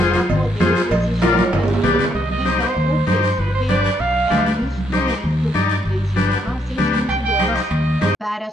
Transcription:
Already playing: F1
0.00 F4 G#4 C5
0.14 high conga, short guiro
0.29 G#1, cowbell, high conga, low conga, long guiro
0.60 F2 F4 G#4 C5, high conga, low timbale, short guiro
0.75 short guiro
0.91 A#1, cowbell, long guiro
1.07 high conga
1.22 F4 A#4 D5, high conga, high timbale, short guiro
1.33 high timbale
1.38 high conga, short guiro
1.43 high timbale
1.53 G1, cowbell, low conga, high timbale, long guiro
1.63 low timbale
1.68 low conga
1.74 low timbale
1.83 B1 G4 B4 D5, low conga, low timbale, short guiro
1.94 low timbale
1.99 low conga, short guiro
2.04 low timbale
2.14 C2 D#5, long guiro
2.30 D#5, high conga
2.45 D#4 G4 C5, high conga, short guiro
2.61 C5, short guiro
2.76 D#2, long guiro
3.07 G2 D#4 G4 C5, high conga, short guiro
3.23 short guiro
3.38 G1 B4, long guiro
3.54 C5
3.69 D4 G4 B4 D5, high conga, short guiro
3.84 short guiro
4.00 B1 F5, long guiro
4.30 D2 D4 G4 B4, high conga, short guiro
4.46 short guiro
4.62 C2, long guiro
4.77 high conga
4.92 D#4 G4 C5, high conga, short guiro
5.08 short guiro
5.23 D#2, long guiro
5.54 G2 D#4 G4 D5, high conga, short guiro
5.70 short guiro
5.85 G1, long guiro
6.16 D4 G4 B4, high conga, short guiro
6.32 short guiro
6.47 B1, long guiro
6.78 D2 D4 G4 B4, high conga, short guiro
6.93 short guiro
7.08 C2 G5, high timbale, long guiro
7.25 G5
7.39 D#4 G4 C5, high conga, high timbale, short guiro
7.48 F5
7.55 D#5, high timbale, short guiro
7.71 D#2, high timbale, long guiro
8.01 G2 D#4 G4 C5 D#5, high conga, high timbale, low timbale, short guiro

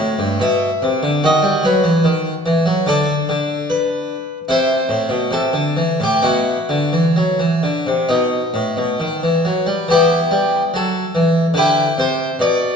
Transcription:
Already playing: A2 E4 E5
0.19 G2
0.40 B2 E5
0.82 C3
1.03 D3
1.24 D#3 F#4 D#5
1.42 G3
1.63 F#3 B4
1.84 E3
2.04 D#3
2.46 E3
2.66 F#3
2.87 D3 D4 A4
3.29 D3
3.70 B4
4.48 C3 E4 C5
4.89 A2
5.09 B2
5.31 C3 A4
5.53 D3
5.77 E3
6.00 A2 G4
6.22 B2 E4 F#4
6.69 D3
6.93 E3
7.16 F#3
7.39 E3
7.63 D3
7.87 C3
8.09 B2 D#4
8.54 A2
8.77 B2
9.00 D#3
9.23 E3
9.45 F#3
9.67 G3
9.88 E3 B3 E4 G4
10.31 G3
10.74 F#3 A4
11.15 E3
11.54 D3 E4 G4 B4
11.98 C3 C5
12.39 B2 D5

